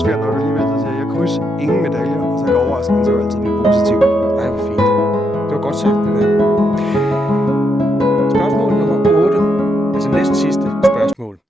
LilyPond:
\new Staff \with { instrumentName = "Nylon-string guitar" } { \time 3/4 \key a \major \tempo 4 = 82 << { a'2 a'4 | \key e \major b'4. dis''8 cis''4 | b'4. gis'8 fis'4 | gis'4. b'8 a'4 |
gis'4. fis'8 r8 cis''8 | } \\ { \tuplet 3/2 { a,8 cis'8 e'8 cis'8 e8 cis'8 e8 cis'8 e'8 } | e,16 e'16 gis16 gis'8 e'16 gis16 gis'8 e'16 gis16 gis'16 | gis,16 e'16 gis16 e8 e'16 gis16 e8 e'16 gis16 e16 | cis16 e'16 gis16 cis'8 e'16 gis16 cis'8 e'16 gis16 cis'16 |
e16 cis'16 gis16 cis'8 gis16 cis'16 gis8 cis'16 gis16 cis'16 | } >> }